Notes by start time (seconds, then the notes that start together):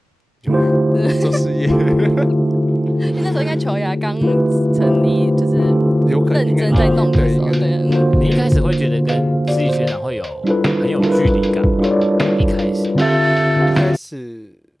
0.47 D3 A3 E4
0.51 F4 G4 C5
1.66 D3 A3 E4
1.70 F4 G4 A4
4.20 D3 A3 E4 F4
4.26 G4 B4
4.77 D3 A3 E4
4.82 F4 G4 C5
5.56 D3 A3 E4 F4
5.61 G4 A4
6.71 D3 A#3, kick
6.75 F4 F#4 C5, closed hi-hat
7.13 kick, closed hi-hat
7.53 closed hi-hat
7.88 D3 A#3 F4, closed hi-hat
7.94 F#4 C5
8.13 kick
8.32 closed hi-hat
8.52 kick
8.72 closed hi-hat
9.09 G#4 F5, closed hi-hat
9.47 F#4 D5, closed hi-hat
9.69 C5, closed hi-hat
9.87 closed hi-hat
10.24 closed hi-hat
10.44 G3 D4 E4 F4, closed hi-hat
10.49 A4 B4
10.64 finger snap, snare, closed hi-hat
10.99 G3 D4 E4 F4, snare
11.03 A4 A#4, closed hi-hat
11.12 B4
11.25 kick, closed hi-hat
11.43 closed hi-hat
11.64 kick
11.78 G3 D4 E4 F4
11.83 A4 C#5, closed hi-hat
11.91 D5
12.02 closed hi-hat
12.20 finger snap, snare, closed hi-hat
12.40 kick
12.59 closed hi-hat
12.85 closed hi-hat
12.95 D3 C4 F4, crash
12.99 G4 A4 E5, closed hi-hat
13.37 closed hi-hat
13.56 D3 C4 F4
13.61 G4 F5
13.76 finger snap, snare, closed hi-hat